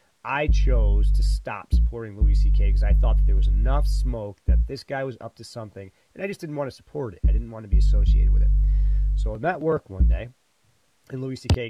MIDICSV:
0, 0, Header, 1, 3, 480
1, 0, Start_track
1, 0, Tempo, 689655
1, 327, Time_signature, 4, 2, 24, 8
1, 8035, End_track
2, 0, Start_track
2, 0, Title_t, "808-style bass"
2, 0, Program_c, 0, 38
2, 332, Note_on_c, 0, 31, 88
2, 925, Note_off_c, 0, 31, 0
2, 1197, Note_on_c, 0, 33, 93
2, 1279, Note_off_c, 0, 33, 0
2, 1533, Note_on_c, 0, 31, 83
2, 1992, Note_off_c, 0, 31, 0
2, 2012, Note_on_c, 0, 31, 85
2, 2846, Note_off_c, 0, 31, 0
2, 3116, Note_on_c, 0, 33, 92
2, 3198, Note_off_c, 0, 33, 0
2, 5035, Note_on_c, 0, 31, 97
2, 5118, Note_off_c, 0, 31, 0
2, 5372, Note_on_c, 0, 31, 83
2, 5586, Note_off_c, 0, 31, 0
2, 5612, Note_on_c, 0, 31, 76
2, 6445, Note_off_c, 0, 31, 0
2, 6955, Note_on_c, 0, 33, 91
2, 7038, Note_off_c, 0, 33, 0
2, 8006, Note_on_c, 0, 31, 86
2, 8035, Note_off_c, 0, 31, 0
2, 8035, End_track
3, 0, Start_track
3, 0, Title_t, "Drums"
3, 8002, Note_on_c, 9, 42, 79
3, 8003, Note_on_c, 9, 36, 95
3, 8035, Note_off_c, 9, 36, 0
3, 8035, Note_off_c, 9, 42, 0
3, 8035, End_track
0, 0, End_of_file